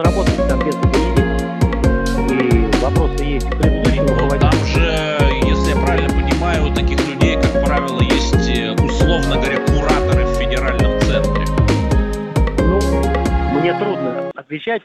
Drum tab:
CC |x---------------|----------------|----------------|----------------|
HH |x-x-x-x-x-x-x-x-|x-o-x-x-x-x-x-x-|x-x-x-x-x-x-x-x-|x-o-x-x-x-x-x-x-|
SD |--o--r--o------r|-----r--o------r|--o--r--o------r|-----r--o-----o-|
BD |o-o----o--o---o-|o-----o---o-----|o-o----o--o---o-|o-----o---o-o---|

CC |----------------|----------------|----------------|----------------|
HH |x-x-x-x-x-x-x-x-|x-o-x-x-x-x-x-x-|x-x-x-x-x-x-x-x-|x-o-x-x---------|
SD |--o--r--o------r|-----r--o------r|--o--r--o------r|-----r----------|
BD |o-o----o--o---o-|o-----o---o-----|o-o----o--o---o-|o-----o---------|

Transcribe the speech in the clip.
работает там без году недель. И вопросы есть к предыдущим Но руководителям. Там же, если я правильно понимаю, у таких людей, как правило, есть, э, условно говоря, кураторы в федеральном центре. Ну, мне трудно отвечать,